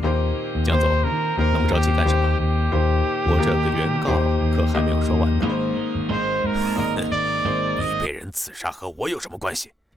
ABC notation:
X:1
M:4/4
L:1/16
Q:"Swing 16ths" 1/4=89
K:Eb
V:1 name="Trumpet"
z4 c2 B2 B2 G4 G2- | G12- G2 z2 | z4 c2 B2 B2 d4 e2 |]
V:2 name="Clean electric guitar"
z16 | z16 | [A,B,CBe]2 [B,Be]2 [A,B,CBe]4 [B,CBe]2 [B,Be]2 [A,B,CBe]2 [B,Be]2 |]
V:3 name="Upright piano"
[B,EGc]4 [B,EGc]4 [B,EGc]4 [B,EGc]4 | [B,EGc]4 [B,EGB]4 [B,EGc]4 [B,EGe]4 | [B,EA_c=c]4 [B,EAc]4 [B,EAde]4 [B,EAc]4 |]
V:4 name="Upright piano" clef=bass
B,,6 z8 z2 | B,,6 z8 z2 | [A,,E,]6 z8 z2 |]
V:5 name="Tonewheel organ"
C16 | E16 | B,16 |]
V:6 name="Tonewheel organ"
[E,B,G]16- | [E,B,G]16 | [A,C]16 |]
V:7 name="Picked electric bass" clef=bass
E,,2 z E,, E,,2 E,2 E,,2 E,,2 E,,2 E,,2 | E,,2 z E,, E,,2 E,2 E,,2 E,,2 E,,2 E,,2 | A,,,2 z A,,, A,,,2 A,,2 A,,,2 A,,,2 A,,,2 A,,,2 |]